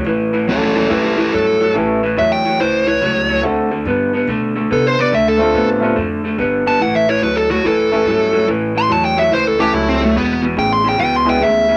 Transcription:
0.04 A1 A2 E3
0.33 A2 E3
0.47 D2 A2 F#3 C#4 A4
0.64 C#4 A4
0.75 A2 F#3 C#4 A4
0.89 F#2 A2 E3 A3 C#4 E4 G4 A4
1.04 E4 G4
1.17 A2 E3 E4 G4
1.33 G2 A2 F#3 A4
1.60 A2 F#3
1.74 A1 A2 E3 A3 C#4 E4 G4 A4
2.03 A2 E3
2.17 E2 A2 F#3 E5
2.32 G5
2.45 A2 F#3
2.60 C#2 A2 E3 C5
2.86 A2 E3 C#5
3.01 C#2 A2 F#3
3.29 A2 F#3
3.42 D2 D3 A3 C4 D4 F#4 A4
3.71 D3 A3
3.85 G2 D3 B3
4.13 D3 B3
4.27 B2 D3 A3
4.56 D3 A3
4.71 C3 D3 B3 A4
4.87 C5
4.98 D3 B3 D5
5.12 D2 D3 A3 E5
5.28 A4
5.37 D3 A3 C4 D4 F4 A4
5.54 A2 D3 B3
5.80 D3 A3 B3 C4 D4 F4 A4
5.96 F2 D3 A3
6.24 D3 A3
6.38 G1 D3 B3
6.66 D3 B3 A5
6.80 A1 A2 E3 F#5
6.96 E5
7.08 A2 E3 C#5
7.22 D2 A2 F#3 B4
7.36 A4
7.50 A2 F#3 F#4
7.64 F#2 A2 E3 A4
7.91 A2 E3 A3 C#4 E4 G4 A4
8.05 G2 A2 F#3
8.33 A2 F#3
8.47 A1 A2 E3
8.75 A2 E3 C6
8.89 E2 A2 F#3 A5
9.05 G5
9.17 A2 F#3 E5
9.31 C#2 A2 E3 C5
9.47 A4
9.58 A2 E3 A3 C#4 E4 G4 A4
9.73 C#2 A2 F#3 E4
9.89 C4
10.00 A2 F#3
10.05 A3
10.15 E1 E2 B2 B3
10.42 E2 B2
10.57 A1 E2 C#3 G5
10.73 C6
10.84 E2 C#3
10.89 G5
10.98 C#2 E2 B2 G5
11.16 C6
11.24 E2 B2 G#3 B3 D4 E4 G#4
11.29 G5
11.40 D2 E2 C#3 E5
11.68 E2 C#3

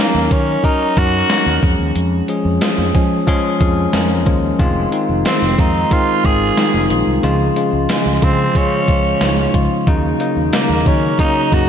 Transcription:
Already playing: F#3
0.00 A#3 C#4 D#4 A#4
0.15 D#2
0.30 D#3 F#3 C#4 D#4 A#4, kick, closed hi-hat
0.63 F#3 C#4 D#4 A#4, kick, closed hi-hat
0.96 F#2 F#3 C#4 D#4 F#4 A#4, kick, closed hi-hat
1.29 F#3 C#4 D#4 A#4, snare, closed hi-hat
1.46 D#2
1.62 F2 F3 G#3 C#4 G#4, kick, closed hi-hat
1.79 D#2
1.96 F2, closed hi-hat
2.28 F3 G#3 C#4 G#4, closed hi-hat
2.45 F2
2.61 F3 G#3 C#4 G#4, snare, closed hi-hat
2.78 F2
2.94 F3 G#3 C#4 G#4, kick, closed hi-hat
3.27 F3 G#3 C#4 G#4, kick, closed hi-hat
3.60 F2 F3 G#3 C#4 G#4, kick, closed hi-hat
3.93 F2 F3 G#3 C#4 A#4, snare, closed hi-hat
4.26 D#2 F3 G#3 C#4 F4, kick, closed hi-hat
4.59 F1 D#3 G#3 C4 F4, kick, closed hi-hat
4.92 D#3 G#3 C4 D#4, closed hi-hat
5.09 F1
5.25 D#3 G#3 C4 F4, snare, closed hi-hat
5.42 F1
5.58 F2 D#3 G#3 C4 D#4 F4, kick, closed hi-hat
5.91 D#3 G#3 C4 F4, kick, closed hi-hat
6.24 G#1 D#3 G#3 C4 F4 G#4, kick, closed hi-hat
6.57 D#3 G#3 C4 D#4, snare, closed hi-hat
6.74 F1
6.90 A#1 D#3 G#3 C4 F4, closed hi-hat
7.07 C2
7.23 C#2 C#3 F3 G#3 F4, closed hi-hat
7.56 C#3 F3 G#3 F4, closed hi-hat
7.73 C#2
7.89 C#3 F3 G#3 F4, snare, closed hi-hat
8.06 C#2
8.22 C#3 F3 G#3 C4 F4, kick, closed hi-hat
8.55 C#3 F3 G#3 C#4 F4, kick, closed hi-hat
8.88 C#2 C#3 F3 G#3 F4, kick, closed hi-hat
9.21 C#2 C#3 F3 G#3 D#4, snare, closed hi-hat
9.54 C#2 C#3 F3 G#3 F4, kick, closed hi-hat
9.87 D#2 C#3 F#3 A#3 D#4, kick, closed hi-hat
10.20 C#3 F#3 A#3 D#4, closed hi-hat
10.37 D#2
10.52 C#3 F#3 A#3 D#4, snare, closed hi-hat
10.70 D#2
10.86 C#3 D#3 F#3 A#3 C#4 D#4, kick, closed hi-hat
11.19 C#3 F#3 A#3 D#4, kick, closed hi-hat
11.51 F#2 C#3 F#3 A#3 D#4 F#4, kick, closed hi-hat

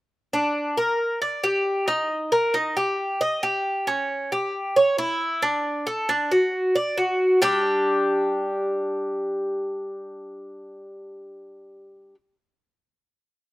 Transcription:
0.33 D4
0.77 A#4
1.22 D5
1.44 G4
1.88 D#4
2.32 A#4
2.54 D#4
2.77 G4
3.21 D#5
3.43 G4
3.87 C#4
4.32 G4
4.76 C#5
4.98 E4
5.42 D4
5.87 A4
6.09 D4
6.31 F#4
6.75 D5
6.98 F#4
7.42 G3 D4 G4

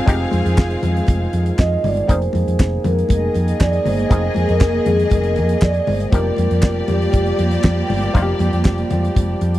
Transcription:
Already playing: D#3 G#3 C4 F4 G#4 F5
0.06 F1 F3 G#3 C4 D#4 G4, kick, closed hi-hat
0.31 F2, closed hi-hat, muted conga, high conga
0.46 F2, closed hi-hat
0.58 F1, kick, snare, clap, muted conga
0.70 closed hi-hat
0.83 F2, closed hi-hat, high conga, low conga
0.96 closed hi-hat
1.07 F1, kick, closed hi-hat, muted conga, high conga
1.33 F2, closed hi-hat
1.46 closed hi-hat
1.58 F2 D#5, kick, snare, clap, muted conga
1.84 G1 D5, open hi-hat, muted conga, high conga, low conga
1.97 closed hi-hat
2.08 F1 F3 A#3 C4 D#4 G#4 C5, kick, closed hi-hat, muted conga
2.22 closed hi-hat
2.33 F2, closed hi-hat, muted conga, high conga
2.47 F2, closed hi-hat
2.59 F1, kick, snare, clap, muted conga
2.84 F2 A#4, closed hi-hat, muted conga, high conga, low conga
2.99 closed hi-hat
3.09 F1 A#3 G#4 D#5, kick, closed hi-hat, muted conga, high conga
3.34 F2, closed hi-hat, muted conga
3.48 closed hi-hat
3.60 F2 D5, kick, snare, clap
3.73 closed hi-hat
3.86 G1 C5, open hi-hat, high conga, low conga
3.99 closed hi-hat
4.09 F1 F3 A#3 C4 D#4 G#4, kick, closed hi-hat, muted conga
4.34 F2, closed hi-hat, high conga
4.49 F2 A#4, closed hi-hat
4.60 F1, kick, snare, clap, muted conga
4.86 F2 G#4, closed hi-hat, high conga, low conga
5.00 closed hi-hat
5.10 F1 A#4, kick, closed hi-hat, muted conga, high conga
5.23 closed hi-hat
5.36 F2, closed hi-hat, muted conga
5.49 closed hi-hat
5.61 F2 D5, kick, snare, clap, muted conga
5.74 closed hi-hat
5.87 G1 C5, open hi-hat, muted conga, high conga, low conga
6.00 closed hi-hat
6.12 F1 F3 G3 A#3 D4 D#4 F4 G4 A#4 D5, kick, closed hi-hat, muted conga
6.37 F2, closed hi-hat, muted conga, high conga
6.51 F2, closed hi-hat
6.62 F1, kick, snare, clap, muted conga
6.88 F2 G4, closed hi-hat, muted conga, high conga, low conga
7.02 closed hi-hat
7.12 F1, kick, closed hi-hat, muted conga, high conga
7.26 closed hi-hat
7.39 F2, closed hi-hat, muted conga
7.51 snare, closed hi-hat
7.63 F2, kick, snare, clap, muted conga
7.89 G1, open hi-hat, high conga, low conga
8.02 closed hi-hat
8.13 F1 F3 A#3 D4 D#4 F4, kick, closed hi-hat, muted conga
8.23 G4
8.39 F2, closed hi-hat, muted conga, high conga
8.53 F2, closed hi-hat
8.65 F1, kick, snare, clap
8.78 closed hi-hat
8.90 F2, closed hi-hat, muted conga, high conga, low conga
9.04 closed hi-hat
9.15 F1, kick, closed hi-hat, high conga
9.41 F2, closed hi-hat, muted conga
9.54 closed hi-hat

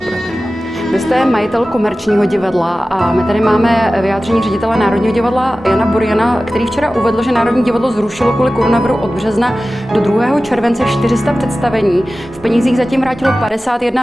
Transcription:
Already playing: B1 F#3 A3 B3 F#4
0.29 E2 E4
0.76 E3 G#3 B3
1.20 D#5 D#6
1.64 E5 B5 E6
2.08 E3 G#3 B3 F#5 F#6
2.99 E1 E2 E5 B5 E6
3.43 E3 G#3 B3 D#5 D#6
4.30 D#2 C#5 C#6
4.74 F#3 A3 B3 B4 F#5 B5
5.65 E1 E2 E5 B5 E6
6.09 E3 G#3 B3
6.52 B4 B5
6.94 C#5 C#6
7.35 E3 G#3 B3 D#5 D#6
8.19 C#2 C#5 G#5 C#6
8.61 E3 G#3 C#4 B4 G#5 B5
9.47 C2 A4 A5
9.89 F#3 G#3 D#4 G#4 D#5 G#5
10.80 C#2 C#5 G#5 C#6
11.22 E3 B3 C#4
12.44 E3 B3 C#4
13.25 G#1 F#5 D6 F#6

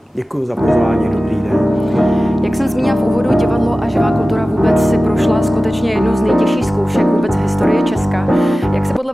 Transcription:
0.57 C2 G2
0.61 D#3 A#3
0.65 F4 D#5
1.50 G2 C3 A3 D#4 D5
1.94 C2 G2 D#3 A#3 F4
1.99 D#5
2.82 G2 C3 A3 D#4 D5
3.28 C2 G2 A#2 D3 F4 D#5
3.95 A2 D#3 C4 G4 F5
4.57 C2 G2
4.61 D#3 A#3
4.66 F4 D#5
5.17 G2 C3 A3 D#4 D5
5.95 C2
6.28 F3 A#3 C4 D4 D#4
6.61 G1
6.94 F3 A#3 C4 D4 D#4
7.29 G1
7.61 F3 A#3 C4 D4 D#4
7.95 G1
8.28 F3 A#3 C4 D4 D#4
8.62 G1

